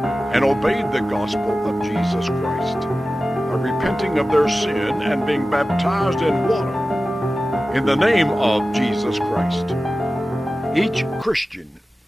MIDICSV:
0, 0, Header, 1, 2, 480
1, 0, Start_track
1, 0, Tempo, 630252
1, 30, Time_signature, 3, 2, 24, 8
1, 2911, Tempo, 616016
1, 7231, Tempo, 638298
1, 8625, End_track
2, 0, Start_track
2, 0, Title_t, "Upright piano"
2, 0, Program_c, 0, 0
2, 0, Control_c, 0, 64, 127
2, 26, Note_on_c, 0, 77, 61
2, 27, Note_on_c, 0, 37, 67
2, 43, Control_c, 0, 64, 0
2, 145, Note_on_c, 0, 68, 50
2, 180, Control_c, 0, 64, 127
2, 219, Note_off_c, 0, 77, 0
2, 262, Note_on_c, 0, 44, 56
2, 338, Note_off_c, 0, 68, 0
2, 382, Note_on_c, 0, 80, 53
2, 457, Note_off_c, 0, 44, 0
2, 493, Note_off_c, 0, 37, 0
2, 504, Note_on_c, 0, 77, 61
2, 505, Note_on_c, 0, 56, 51
2, 578, Note_off_c, 0, 80, 0
2, 632, Note_on_c, 0, 68, 55
2, 700, Note_off_c, 0, 77, 0
2, 758, Note_on_c, 0, 44, 59
2, 825, Note_off_c, 0, 68, 0
2, 879, Note_on_c, 0, 80, 55
2, 949, Note_off_c, 0, 44, 0
2, 962, Note_off_c, 0, 56, 0
2, 1011, Note_on_c, 0, 56, 47
2, 1014, Note_on_c, 0, 77, 57
2, 1071, Note_off_c, 0, 80, 0
2, 1135, Note_on_c, 0, 68, 62
2, 1199, Note_off_c, 0, 77, 0
2, 1254, Note_on_c, 0, 44, 54
2, 1320, Note_off_c, 0, 68, 0
2, 1376, Note_on_c, 0, 80, 56
2, 1440, Note_off_c, 0, 44, 0
2, 1457, Note_off_c, 0, 56, 0
2, 1488, Note_off_c, 0, 80, 0
2, 1489, Note_on_c, 0, 77, 63
2, 1491, Note_on_c, 0, 41, 70
2, 1493, Control_c, 0, 64, 0
2, 1612, Note_on_c, 0, 67, 52
2, 1625, Control_c, 0, 64, 127
2, 1676, Note_off_c, 0, 77, 0
2, 1736, Note_on_c, 0, 48, 57
2, 1797, Note_off_c, 0, 67, 0
2, 1859, Note_on_c, 0, 81, 57
2, 1919, Note_off_c, 0, 48, 0
2, 1949, Note_off_c, 0, 41, 0
2, 1968, Note_on_c, 0, 77, 56
2, 1971, Note_on_c, 0, 57, 54
2, 2039, Note_off_c, 0, 81, 0
2, 2094, Note_on_c, 0, 67, 57
2, 2154, Note_off_c, 0, 77, 0
2, 2209, Note_on_c, 0, 48, 62
2, 2277, Note_off_c, 0, 67, 0
2, 2327, Note_on_c, 0, 81, 53
2, 2394, Note_off_c, 0, 48, 0
2, 2412, Note_off_c, 0, 57, 0
2, 2444, Note_on_c, 0, 57, 52
2, 2444, Note_on_c, 0, 77, 61
2, 2513, Note_off_c, 0, 81, 0
2, 2558, Note_on_c, 0, 67, 65
2, 2631, Note_off_c, 0, 77, 0
2, 2681, Note_on_c, 0, 48, 59
2, 2746, Note_off_c, 0, 67, 0
2, 2797, Note_on_c, 0, 81, 61
2, 2867, Note_off_c, 0, 48, 0
2, 2884, Note_off_c, 0, 57, 0
2, 2913, Note_off_c, 0, 81, 0
2, 2916, Note_on_c, 0, 37, 68
2, 2919, Note_on_c, 0, 77, 65
2, 2924, Control_c, 0, 64, 0
2, 3034, Control_c, 0, 64, 127
2, 3041, Note_on_c, 0, 68, 49
2, 3108, Note_off_c, 0, 77, 0
2, 3163, Note_on_c, 0, 44, 58
2, 3229, Note_off_c, 0, 68, 0
2, 3281, Note_on_c, 0, 80, 59
2, 3350, Note_off_c, 0, 44, 0
2, 3381, Note_off_c, 0, 37, 0
2, 3400, Note_on_c, 0, 77, 63
2, 3401, Note_on_c, 0, 56, 52
2, 3468, Note_off_c, 0, 80, 0
2, 3522, Note_on_c, 0, 68, 55
2, 3587, Note_off_c, 0, 77, 0
2, 3640, Note_on_c, 0, 44, 58
2, 3708, Note_off_c, 0, 68, 0
2, 3754, Note_on_c, 0, 80, 56
2, 3827, Note_off_c, 0, 44, 0
2, 3844, Note_off_c, 0, 56, 0
2, 3870, Note_on_c, 0, 56, 49
2, 3873, Note_on_c, 0, 77, 56
2, 3945, Note_off_c, 0, 80, 0
2, 3995, Note_on_c, 0, 68, 66
2, 4065, Note_off_c, 0, 77, 0
2, 4110, Note_on_c, 0, 44, 63
2, 4186, Note_off_c, 0, 68, 0
2, 4243, Note_on_c, 0, 80, 57
2, 4304, Note_off_c, 0, 44, 0
2, 4321, Note_off_c, 0, 56, 0
2, 4358, Note_off_c, 0, 80, 0
2, 4368, Control_c, 0, 64, 0
2, 4370, Note_on_c, 0, 41, 72
2, 4372, Note_on_c, 0, 77, 65
2, 4473, Control_c, 0, 64, 127
2, 4490, Note_on_c, 0, 67, 56
2, 4555, Note_off_c, 0, 77, 0
2, 4609, Note_on_c, 0, 48, 57
2, 4674, Note_off_c, 0, 67, 0
2, 4720, Note_on_c, 0, 81, 60
2, 4793, Note_off_c, 0, 48, 0
2, 4828, Note_off_c, 0, 41, 0
2, 4830, Note_on_c, 0, 55, 55
2, 4836, Note_on_c, 0, 77, 68
2, 4908, Note_off_c, 0, 81, 0
2, 4950, Note_on_c, 0, 67, 65
2, 5026, Note_off_c, 0, 77, 0
2, 5074, Note_on_c, 0, 48, 57
2, 5143, Note_off_c, 0, 67, 0
2, 5185, Note_on_c, 0, 81, 58
2, 5264, Note_off_c, 0, 48, 0
2, 5279, Note_off_c, 0, 55, 0
2, 5311, Note_on_c, 0, 77, 58
2, 5312, Note_on_c, 0, 55, 52
2, 5380, Note_off_c, 0, 81, 0
2, 5431, Note_on_c, 0, 67, 59
2, 5503, Note_off_c, 0, 77, 0
2, 5558, Note_on_c, 0, 48, 68
2, 5623, Note_off_c, 0, 67, 0
2, 5670, Note_on_c, 0, 81, 62
2, 5746, Note_off_c, 0, 48, 0
2, 5760, Note_off_c, 0, 55, 0
2, 5791, Note_off_c, 0, 81, 0
2, 5797, Note_on_c, 0, 77, 63
2, 5798, Note_on_c, 0, 37, 66
2, 5807, Control_c, 0, 64, 0
2, 5917, Note_on_c, 0, 68, 48
2, 5944, Control_c, 0, 64, 127
2, 5987, Note_off_c, 0, 77, 0
2, 6040, Note_on_c, 0, 44, 65
2, 6108, Note_off_c, 0, 68, 0
2, 6157, Note_on_c, 0, 80, 58
2, 6230, Note_off_c, 0, 44, 0
2, 6264, Note_off_c, 0, 37, 0
2, 6264, Note_on_c, 0, 56, 49
2, 6264, Note_on_c, 0, 77, 66
2, 6349, Note_off_c, 0, 80, 0
2, 6388, Note_on_c, 0, 68, 53
2, 6461, Note_off_c, 0, 77, 0
2, 6509, Note_on_c, 0, 44, 57
2, 6582, Note_off_c, 0, 68, 0
2, 6631, Note_on_c, 0, 80, 56
2, 6701, Note_off_c, 0, 44, 0
2, 6715, Note_off_c, 0, 56, 0
2, 6744, Note_on_c, 0, 77, 56
2, 6750, Note_on_c, 0, 56, 52
2, 6821, Note_off_c, 0, 80, 0
2, 6865, Note_on_c, 0, 68, 56
2, 6938, Note_off_c, 0, 77, 0
2, 6994, Note_on_c, 0, 44, 62
2, 7059, Note_off_c, 0, 68, 0
2, 7105, Note_on_c, 0, 80, 61
2, 7184, Note_off_c, 0, 44, 0
2, 7199, Note_off_c, 0, 56, 0
2, 7226, Note_on_c, 0, 41, 71
2, 7228, Note_off_c, 0, 80, 0
2, 7228, Note_on_c, 0, 77, 58
2, 7243, Control_c, 0, 64, 0
2, 7352, Note_on_c, 0, 69, 50
2, 7363, Control_c, 0, 64, 127
2, 7417, Note_off_c, 0, 77, 0
2, 7479, Note_on_c, 0, 48, 52
2, 7540, Note_off_c, 0, 69, 0
2, 7596, Note_on_c, 0, 79, 55
2, 7662, Note_off_c, 0, 48, 0
2, 7688, Note_off_c, 0, 41, 0
2, 7704, Note_on_c, 0, 57, 52
2, 7706, Note_on_c, 0, 77, 55
2, 7781, Note_off_c, 0, 79, 0
2, 7826, Note_on_c, 0, 69, 53
2, 7896, Note_off_c, 0, 77, 0
2, 7945, Note_on_c, 0, 48, 53
2, 8016, Note_off_c, 0, 69, 0
2, 8059, Note_on_c, 0, 79, 48
2, 8136, Note_off_c, 0, 48, 0
2, 8153, Note_off_c, 0, 57, 0
2, 8182, Note_on_c, 0, 57, 42
2, 8183, Note_on_c, 0, 77, 47
2, 8253, Note_off_c, 0, 79, 0
2, 8301, Note_on_c, 0, 69, 52
2, 8377, Note_off_c, 0, 77, 0
2, 8422, Note_on_c, 0, 48, 52
2, 8498, Note_off_c, 0, 69, 0
2, 8553, Note_on_c, 0, 79, 46
2, 8621, Note_off_c, 0, 48, 0
2, 8625, Note_off_c, 0, 57, 0
2, 8625, Note_off_c, 0, 79, 0
2, 8625, End_track
0, 0, End_of_file